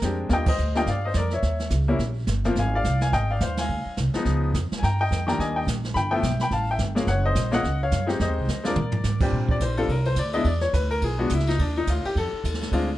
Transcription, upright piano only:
0.00 0.30 G#3 medium
0.00 0.31 C4 medium
0.00 0.29 D4 soft
0.00 0.16 A#4 medium
0.04 0.32 G4 medium
0.29 0.45 G3 medium
0.29 0.45 A#3 medium
0.29 0.45 D4 medium
0.29 0.45 F4 medium
0.33 0.47 D#5 medium
0.33 0.47 G5 medium
0.48 0.74 C5 medium
0.48 0.77 D#5 medium
0.75 0.86 G3 medium
0.75 0.86 A#3 medium
0.75 0.86 D4 medium
0.75 0.86 F4 medium
0.75 0.88 D#5 medium
0.75 0.87 G5 medium
0.88 1.04 D5 medium
0.88 1.05 F5 medium
1.05 1.16 C5 medium
1.05 1.16 D#5 medium
1.17 1.33 A#4 medium
1.17 1.31 D5 medium
1.33 1.70 C#5 medium
1.33 1.69 E5 medium
1.88 1.99 G3 medium
1.88 1.99 A#3 medium
1.88 1.99 C#4 medium
1.88 1.99 E4 medium
2.45 2.55 F3 medium
2.45 2.56 A#3 medium
2.45 2.56 C4 medium
2.45 2.56 F4 medium
2.59 2.73 F5 medium
2.59 2.74 G#5 loud
2.75 3.00 D5 medium
2.75 3.01 F5 loud
3.02 3.13 F5 medium
3.02 3.13 G#5 loud
3.13 3.29 D#5 medium
3.13 3.30 G5 loud
3.31 3.41 D5 medium
3.31 3.40 F5 medium
3.41 3.58 C5 medium
3.41 3.57 F5 medium
3.58 3.96 F5 medium
3.58 3.95 G#5 medium
4.14 4.51 F3 medium
4.14 4.52 G#3 medium
4.14 4.52 B3 medium
4.14 4.52 D#4 medium
4.79 4.82 G#5 medium
4.83 4.99 G5 medium
4.83 5.00 A#5 medium
5.01 5.26 D#5 medium
5.01 5.26 G5 loud
5.27 5.64 D#3 medium
5.27 5.65 G3 medium
5.27 5.65 A#3 medium
5.27 5.65 D4 medium
5.27 5.38 G5 medium
5.27 5.39 A#5 loud
5.40 5.55 D#5 medium
5.40 5.56 G#5 medium
5.56 5.67 D#5 medium
5.56 5.66 G5 medium
5.94 6.10 G5 medium
5.94 6.12 B5 loud
6.11 6.22 F3 medium
6.11 6.22 A3 medium
6.11 6.22 B3 medium
6.11 6.22 E4 medium
6.11 6.38 E5 medium
6.11 6.40 G5 loud
6.41 6.52 G5 medium
6.41 6.51 B5 medium
6.52 6.68 F5 medium
6.52 6.67 A5 medium
6.71 6.80 E5 medium
6.71 6.80 G5 medium
6.95 7.06 G#3 medium
6.95 7.06 A#3 medium
6.95 7.07 C#4 medium
6.95 7.06 F4 medium
7.08 7.24 C#5 medium
7.08 7.23 F#5 loud
7.25 7.51 C5 medium
7.25 7.53 D#5 medium
7.51 7.62 G#3 medium
7.51 7.62 A#3 medium
7.51 7.63 C#4 medium
7.51 7.63 F4 medium
7.51 7.80 D#5 medium
7.51 7.79 F#5 loud
7.83 8.08 C#5 medium
7.83 8.08 F5 loud
8.06 8.45 G#3 medium
8.06 8.45 C4 medium
8.06 8.45 D#4 medium
8.06 8.46 G4 medium
8.22 8.63 C5 medium
8.22 8.63 D#5 medium
8.63 8.75 G#3 medium
8.63 8.75 C4 medium
8.63 8.75 D4 medium
8.63 8.75 F4 medium
8.63 9.19 A#4 medium
8.63 9.18 D5 medium
9.21 9.59 A#2 medium
9.21 9.59 G3 medium
9.21 9.59 C4 medium
9.21 9.59 D4 medium
9.21 9.60 G4 medium
9.51 9.62 D5 medium
9.62 9.78 C5 medium
9.77 9.88 G3 medium
9.77 9.88 C4 medium
9.77 9.88 D4 medium
9.77 9.88 F4 medium
9.77 9.89 A4 medium
9.91 10.06 A#4 medium
10.06 10.17 C5 medium
10.19 10.34 D5 medium
10.33 10.44 G#3 medium
10.33 10.44 B3 medium
10.33 10.45 D4 medium
10.33 10.45 E4 medium
10.33 10.45 D#5 loud
10.47 10.63 D5 medium
10.61 10.73 C#5 loud
10.74 10.90 B4 medium
10.91 11.02 A#4 medium
11.04 11.19 G#4 medium
11.18 11.29 G#3 medium
11.18 11.29 B3 medium
11.18 11.30 D4 medium
11.18 11.30 F#4 medium
11.33 11.48 E4 medium
11.48 11.59 D#4 medium
11.61 11.76 D4 medium
11.77 11.88 D#4 medium
11.90 12.04 F4 medium
12.06 12.16 G4 medium
12.18 12.69 A4 medium
12.73 12.87 G#3 medium
12.73 12.87 C4 medium
12.73 12.87 D4 medium
12.73 12.88 F4 medium

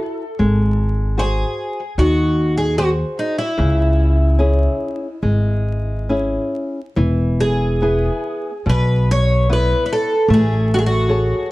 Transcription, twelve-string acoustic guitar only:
1.19 1.98 G#4 medium
1.99 2.57 F#4 medium
2.57 2.76 G#4 medium
2.78 2.89 F#4 medium
3.19 3.38 D#4 medium
3.38 6.06 E4 medium
7.40 8.71 G#4 medium
8.70 9.11 B4 medium
9.11 9.48 C#5 loud
9.53 9.85 B4 medium
9.86 9.91 B4 medium
9.93 10.28 A4 medium
10.34 10.68 G#4 medium
10.74 10.78 F#4 medium
10.79 10.84 G#4 medium
10.86 11.50 F#4 medium

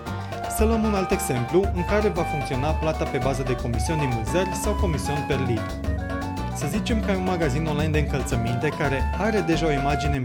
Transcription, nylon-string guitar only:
0.00 0.28 D4 medium
0.00 0.28 F4 medium
0.00 0.28 A#4 medium
0.06 0.56 G3 medium
0.31 0.67 D4 medium
0.31 0.67 F4 medium
0.31 0.67 A#4 medium
0.58 1.08 D3 medium
0.72 1.07 D4 medium
0.72 1.07 F4 medium
0.72 1.08 A#4 medium
1.11 1.61 G3 medium
1.11 1.60 D4 medium
1.11 1.60 F4 medium
1.11 1.60 A#4 medium
1.64 2.14 D3 medium
1.64 1.72 D4 medium
1.64 1.72 F4 medium
1.64 1.72 A#4 medium
1.77 1.86 D4 medium
1.77 1.86 F4 medium
1.77 1.87 A#4 medium
1.88 2.14 D4 medium
1.88 2.14 F4 medium
1.88 2.14 A#4 medium
2.16 2.66 G3 medium
2.16 2.38 B3 medium
2.16 2.39 F#4 medium
2.16 2.39 A4 medium
2.41 2.67 B3 medium
2.41 2.67 F#4 medium
2.41 2.67 A4 medium
2.68 3.19 D3 medium
2.82 3.04 B3 medium
2.82 3.04 F#4 medium
2.82 3.05 A4 medium
3.06 3.16 B3 medium
3.06 3.16 F#4 medium
3.06 3.16 A4 medium
3.21 3.71 G3 medium
3.21 3.44 B3 medium
3.21 3.44 F#4 medium
3.21 3.44 A4 medium
3.47 3.83 B3 medium
3.47 3.83 F#4 medium
3.47 3.83 A4 medium
3.74 4.24 D3 medium
3.88 4.25 B3 medium
3.88 4.25 F#4 medium
3.88 4.25 A4 medium
4.27 4.77 C#3 medium
4.27 4.42 G3 medium
4.27 4.43 B3 medium
4.27 4.43 E4 medium
4.52 4.78 G3 medium
4.52 4.78 B3 medium
4.52 4.78 E4 medium
4.79 5.29 C#3 medium
4.93 5.28 G3 medium
4.93 5.28 B3 medium
4.93 5.29 E4 medium
5.32 5.82 F#2 medium
5.32 5.66 E3 medium
5.32 5.66 A#3 medium
5.32 5.66 C#4 medium
5.84 6.34 C#3 medium
5.84 6.06 E3 medium
5.84 6.07 A#3 medium
5.84 6.07 C#4 medium
6.10 6.34 E3 medium
6.10 6.35 A#3 medium
6.10 6.35 C#4 medium
6.37 6.87 B2 medium
6.37 6.60 F#3 medium
6.37 6.60 A3 medium
6.37 6.60 D4 medium
6.63 6.98 F#3 medium
6.63 6.99 A3 medium
6.63 6.99 D4 medium
6.90 7.40 F#2 medium
7.04 7.25 F#3 medium
7.04 7.26 A3 medium
7.04 7.26 D4 medium
7.27 7.37 F#3 medium
7.27 7.37 A3 medium
7.27 7.37 D4 medium
7.43 7.92 B2 medium
7.43 7.65 F#3 medium
7.43 7.65 A3 medium
7.43 7.65 D4 medium
7.68 7.93 F#3 medium
7.68 7.93 A3 medium
7.68 7.93 D4 medium
7.95 8.45 F#2 medium
8.09 8.46 F#3 medium
8.09 8.46 A3 medium
8.09 8.46 D4 medium
8.48 8.98 G2 medium
8.48 8.70 F3 medium
8.48 8.70 B3 medium
8.48 8.70 D4 medium
8.73 8.98 F3 medium
8.73 8.98 B3 medium
8.73 8.98 D4 medium
9.01 9.50 D3 medium
9.14 9.35 F3 medium
9.14 9.36 B3 medium
9.14 9.36 D4 medium
9.37 9.47 F3 medium
9.37 9.47 B3 medium
9.37 9.48 D4 medium
9.52 10.02 G2 medium
9.52 9.68 F3 medium
9.52 9.68 B3 medium
9.52 9.68 D4 medium
9.77 10.13 F3 medium
9.77 10.13 B3 medium
9.77 10.14 D4 medium
10.05 10.15 D3 medium

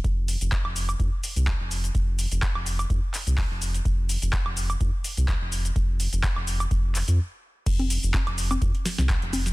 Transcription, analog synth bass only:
0.04 0.36 F1 loud
0.41 0.49 F1 medium
0.65 0.95 F1 medium
1.00 1.09 F2 medium
1.36 1.53 C2 medium
1.60 1.90 F1 medium
1.95 2.26 F1 loud
2.32 2.40 F1 medium
2.55 2.86 F1 medium
2.90 3.00 F2 medium
3.27 3.44 C2 medium
3.51 3.81 F1 medium
3.85 4.17 F1 loud
4.22 4.30 F1 medium
4.46 4.76 F1 medium
4.81 4.90 F2 medium
5.17 5.35 C2 medium
5.41 5.71 F1 medium
5.76 6.07 F1 loud
6.13 6.21 F1 medium
6.36 6.67 F1 medium
6.71 7.02 F1 loud
7.08 7.19 F2 medium
7.66 7.98 F1 loud
8.03 8.11 F1 medium
8.27 8.57 F1 medium
8.62 8.71 F2 medium
8.98 9.15 C2 medium
9.22 9.52 F1 loud

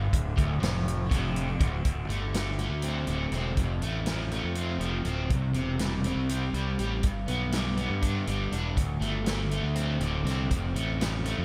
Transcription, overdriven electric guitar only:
0.00 0.12 G2 loud
0.14 0.33 D2 medium
0.36 0.60 D2 loud
0.62 1.09 F2 loud
1.10 1.59 F2 loud
1.60 1.84 D2 loud
1.85 3.08 D2 medium
2.09 2.58 A3 medium
2.34 3.07 D3 medium
2.59 3.58 A3 medium
2.83 3.32 C4 medium
3.08 3.57 D3 medium
3.32 4.57 C4 medium
3.58 4.81 F2 medium
3.83 4.31 A3 medium
4.07 4.79 F3 medium
4.32 5.31 A3 medium
4.57 5.04 C4 medium
4.80 5.30 F3 medium
5.05 5.30 C4 medium
5.30 6.54 C3 medium
5.55 6.05 C4 medium
5.80 6.53 G3 medium
6.06 7.04 C4 medium
6.30 6.79 G4 medium
6.54 7.04 G3 medium
6.80 7.04 G4 medium
7.04 8.28 G2 medium
7.28 7.76 B3 medium
7.53 8.27 G3 medium
7.77 8.77 B3 medium
8.02 8.51 D4 medium
8.28 8.77 G3 medium
8.52 8.77 D4 medium
8.76 10.01 D2 medium
9.01 9.50 A3 medium
9.26 10.00 D3 medium
9.51 10.50 A3 medium
9.75 10.25 C4 medium
10.01 10.51 D3 medium
10.25 11.44 C4 medium
10.50 11.44 F2 medium
10.76 11.24 A3 medium
11.00 11.44 F3 medium
11.25 11.44 A3 medium

